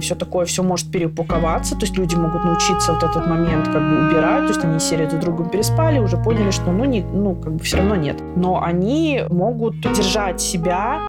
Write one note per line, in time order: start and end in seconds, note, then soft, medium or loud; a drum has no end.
0.00 1.26 D#2 medium
0.00 1.29 D#3 soft
0.00 1.31 B3 soft
0.00 1.32 C#4 soft
0.00 1.33 G4 soft
1.30 2.70 G#1 medium
1.30 3.46 F#3 soft
1.34 3.49 C#4 soft
2.10 3.21 G#4 medium
2.74 3.08 A#1 soft
3.10 3.43 F#1 medium
3.20 3.55 E4 medium
3.46 5.22 B1 medium
3.46 5.60 F#3 soft
3.50 5.61 C#4 soft
3.50 4.62 D#4 medium
4.61 5.22 C#4 medium
5.21 5.34 G#3 medium
5.26 muted upright bass stroke soft
5.32 6.69 A#3 medium
5.60 7.68 A#1 medium
6.30 7.71 E3 soft
6.36 7.74 G#3 soft
6.42 7.75 C#4 soft
7.72 9.82 D#2 medium
7.72 9.85 D#3 soft
7.72 9.85 A#3 soft
7.72 9.86 C#4 soft
7.77 9.87 G4 soft
9.85 11.07 G#1 medium
9.85 11.07 G#3 soft
9.85 11.07 B3 medium
9.85 11.07 F#4 soft
9.85 11.07 A#4 soft
10.64 11.07 G#4 loud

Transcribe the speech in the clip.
все такое, все может переупаковаться, то есть люди могут научиться вот этот момент как бы убирать, то есть они серию за другом переспали, уже поняли, что ну, не, ну как бы все равно нет. Но они могут держать себя,